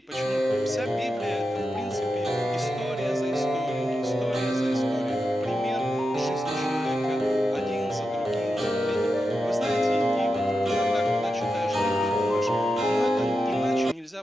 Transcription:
0.11 C3 D#4 G4 C5
0.49 G#2
0.67 D#5
0.84 A#2 F5
1.20 G#2 G5
1.56 G2
1.74 G#5
1.90 G#2 G5
2.25 B2 D4 G4 F5
2.61 D3
2.82 D#5
2.97 C3 D5
3.32 D3 F5
3.67 C3
3.86 D#5
4.02 B2 D5
4.33 C4 D#4 G4
4.38 C3 C5
4.73 A#2
4.92 D#5
5.08 G#2 F5
5.44 A#2 G5
5.79 C3
5.99 A#5
6.14 D3 G#5
6.46 C4 D#4 G4
6.50 D#3 G5
6.85 C3
7.04 F5
7.19 G#2 D#5
7.54 G2 G5
7.89 A#2
8.07 F5
8.25 G#2 D#5
8.57 G2 A#3 D#4 G4 A#4
8.61 G2
8.95 G#2
9.13 D5
9.30 A#2 D#5
9.61 C4 F4 C5
9.66 G#2 F5
10.00 A#2
10.18 G5
10.35 G2 F5
10.66 A#3 F4 D5 F5
10.71 G#2
11.06 A#2
11.23 G5
11.40 G#2 G#5
11.71 A#3 D#4 D#5
11.75 G2 A#5
12.11 G#2
12.30 C6
12.47 A#2 A#5
12.77 C4 F4 C5
12.81 G#2 G#5
13.17 A#2
13.36 G5
13.52 C3 F5
13.85 A#3 F4 G#4

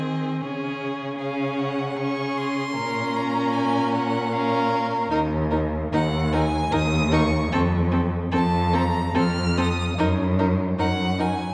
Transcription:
Already playing: D#3 C4 G#4 D#5
0.41 C#3 C#4 G#4
1.17 C#4 G#4 F5
1.58 F#5
1.97 C#4 G#4 C#6
2.37 C6
2.76 A#2 C#4 A#4
3.16 A#5
3.54 G#5
3.92 F#5
4.31 C#4 A#4 F5
5.10 D#2 D#4 A#4
5.51 D#4 A#4
5.92 D#2 D#4 A#4 F#5
6.33 D#4 A#4 G#5
6.72 D#2 D#4 A#4 D#6
7.11 D#4 A#4 C#6
7.52 F2 C4 A4
7.91 C4 A4
8.32 F2 C4 A4 A5
8.73 C4 A4 A#5
9.15 F2 C4 A4 F6
9.58 C4 A4 D#6
9.98 F#2 D#4 A#4
10.39 D#4 A#4
10.78 F#2 D#4 A#4 F#5
11.18 D#4 A#4 G#5

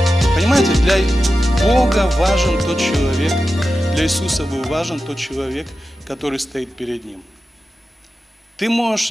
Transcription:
Already playing: F2 A#4 C5 D5 F5 A5
0.06 closed hi-hat, cabasa
0.21 A#4 A#5, kick, closed hi-hat, cabasa
0.40 closed hi-hat, cabasa
0.53 G3 A#3 C4, mid tom, cabasa
0.58 D4 F4 G4
0.74 A#1, kick, closed hi-hat, cabasa
0.89 finger snap, closed hi-hat, cabasa
1.08 closed hi-hat, cabasa
1.24 cabasa
1.43 closed hi-hat, cabasa
1.57 D5, closed hi-hat, mid tom, cabasa
1.76 G3 A#3 C4 D4 F4, cabasa
1.90 G3 A#3 C4 D4 G4, finger snap, cabasa
2.11 closed hi-hat, cabasa
2.26 C5, closed hi-hat, cabasa
2.44 G3 A#3 C4 D4 A4, kick, closed hi-hat, cabasa
2.60 mid tom, cabasa
2.77 G3 A#3 C4 D#4 F4, closed hi-hat, cabasa
2.94 F2 G4 D#5, kick, closed hi-hat, cabasa
3.13 closed hi-hat, cabasa
3.24 G3 A#3 C4
3.29 D#4 F4 F5, cabasa
3.47 closed hi-hat, cabasa
3.57 D5
3.62 C5, finger snap, closed hi-hat, mid tom, cabasa
3.82 cabasa
3.96 kick, cabasa
4.15 closed hi-hat, cabasa
4.30 D#5, kick, closed hi-hat, cabasa
4.50 cabasa
4.64 A#2 F5, finger snap, kick, mid tom, cabasa
4.82 G3 A#3 C4 D#4 F4, closed hi-hat, cabasa
4.98 G4, closed hi-hat, cabasa
5.17 closed hi-hat, cabasa
5.32 D2 G3 D5 E5 A5, cabasa
5.51 closed hi-hat, cabasa
5.66 B4, kick, closed hi-hat, mid tom, cabasa
5.85 closed hi-hat, cabasa
5.97 G3 A3 C4, kick
6.01 D4 E4, cabasa
6.19 C2 A4, kick, closed hi-hat, cabasa
6.34 finger snap, closed hi-hat, cabasa
6.53 closed hi-hat, cabasa
6.68 F#4, mid tom, cabasa
6.87 closed hi-hat, cabasa
7.02 G4, closed hi-hat, cabasa
7.20 G3 A3 C4 D4 E4, closed hi-hat, cabasa
7.36 finger snap, cabasa
7.52 G3 A3 C4, closed hi-hat, cabasa
7.58 D4 E4
7.70 A1, closed hi-hat, mid tom, cabasa
7.90 kick, closed hi-hat, cabasa
8.04 C2, cabasa
8.23 closed hi-hat, cabasa

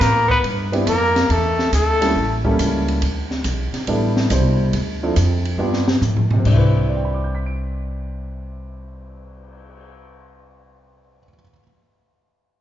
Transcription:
0.00 A2 A#3 A#4, kick, snare, hi-hat pedal, ride
0.28 B3 B4, kick
0.43 G2, kick, ride
0.72 B3 C4 D4 E4 G4, ride
0.86 F2 A#3 A#4, kick, hi-hat pedal, ride
1.16 snare, ride
1.29 E2 A3 A4, kick, ride
1.59 snare
1.72 D2 A3 A4, kick, hi-hat pedal, ride
2.01 G3 A#3 C#4 E4 A4, snare, ride
2.15 A1, kick
2.44 G3 A#3 C#4 E4 A4, kick
2.59 C#2, kick, hi-hat pedal, ride
2.88 ride
3.02 D2, kick, ride
3.31 snare
3.44 B1, kick, hi-hat pedal, ride
3.74 muted upright bass stroke, snare, ride
3.87 A1 G3 B3 D4 E4 A4, kick, ride
4.17 snare
4.30 C2 B2 G3 D4 E4 C5, kick, hi-hat pedal, ride
4.73 D2, kick, ride
5.03 F3 C4 D4 E4 A4
5.16 F2, kick, hi-hat pedal, ride
5.45 ride
5.58 G2 G3 B3 D4 F4 G4
5.73 snare
5.88 snare
6.01 A2, floor tom, hi-hat pedal
6.17 floor tom
6.31 C3, floor tom
6.40 C4
6.45 C2 D4, kick, crash
6.52 E4
6.58 B4
6.74 cymbal swell
6.89 D5
6.97 G5
7.05 B5
7.14 D6
7.24 G6
7.35 B6
7.46 D7

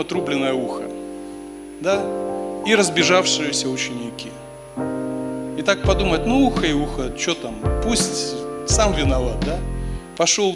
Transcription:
0.13 G3 D4 F4 A4
0.17 C5
1.91 G3 D4 F4 A4
1.95 C5
2.28 G5
2.64 C5 A5
2.85 A4 F5
2.98 C3 C4 D#4 A#4 D5
4.77 C3 C4 D#4 A#4 D#5
5.83 D1 D3 C4 F4 A4, kick, closed hi-hat
5.87 D5
6.56 finger snap, snare, closed hi-hat
7.31 closed hi-hat
7.49 D1
7.62 D1 D3 C4 F4 A4 D5, kick
7.99 finger snap, snare, closed hi-hat
8.69 F1 F3 C4 G4 A#4, kick, closed hi-hat
8.73 D#5
9.05 kick
9.09 closed hi-hat
9.42 finger snap, snare, closed hi-hat

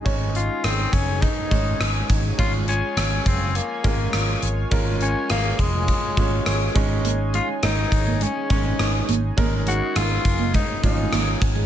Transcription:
Already playing: G#3 C#4 D#4 F#4 G#4 C#5 G#5
0.05 G#1 G#3 C#4 D#4 C#5, kick, closed hi-hat
0.35 F4, closed hi-hat
0.64 G#1 C4, cross-stick, closed hi-hat
0.93 F#1 C#4, kick, closed hi-hat
1.22 D#4, kick, closed hi-hat
1.51 G#1 G#3 C#4 D#4 C#5, kick, closed hi-hat
1.80 G#1, cross-stick, closed hi-hat
2.10 G#1, kick, closed hi-hat
2.38 G#1 G#3 C#4 F4 G#4 C#5, kick, closed hi-hat
2.68 C#4, closed hi-hat
2.97 G#1, cross-stick, closed hi-hat
3.26 F#1 C4, kick, closed hi-hat
3.55 A#3, closed hi-hat
3.83 G#1 G#3 C#4 F4 A#4, kick, closed hi-hat
4.13 G#1, cross-stick, closed hi-hat
4.42 G#1, closed hi-hat
4.71 G#1 G#3 C#4 F4 A#4, kick, closed hi-hat
5.01 C#4, closed hi-hat
5.30 G#1 A#3, cross-stick, closed hi-hat
5.59 F1 G#3, kick, closed hi-hat
5.88 kick, closed hi-hat
6.17 G#1 G#3 C#4 F4 C#5, kick, closed hi-hat
6.46 G#1, cross-stick, closed hi-hat
6.75 G#1 G#3 C#4 D#4 C#5, kick, closed hi-hat
7.05 A#3, closed hi-hat
7.34 G#3 F4, closed hi-hat
7.49 muted clean electric guitar stroke
7.63 G#1 G#3 D#4, cross-stick, closed hi-hat
7.78 muted clean electric guitar stroke
7.92 G#1, kick, closed hi-hat
8.07 A#3
8.21 G#3 C#4, closed hi-hat
8.36 muted clean electric guitar stroke
8.49 G#1 G#3 C#4 D#4 C#5, kick, closed hi-hat
8.65 C4
8.79 G#1, cross-stick, closed hi-hat
9.09 G#1 A#3, closed hi-hat
9.37 G#1 G#3 A#3 C#4 D#4 A#4, kick, closed hi-hat
9.67 G#3 F#4, closed hi-hat
9.81 muted clean electric guitar stroke
9.95 G#1 G#3 F4, cross-stick, closed hi-hat
10.10 muted clean electric guitar stroke
10.25 F#1, kick, closed hi-hat
10.39 A#3
10.54 G#3 D#4, kick, closed hi-hat
10.83 G#1 G#3 C#4 D#4 F4, muted clean electric guitar stroke, kick, closed hi-hat
10.97 C4
11.12 G#1 A#3, cross-stick, closed hi-hat
11.41 G#1, muted clean electric guitar stroke, kick, closed hi-hat
11.55 G#3

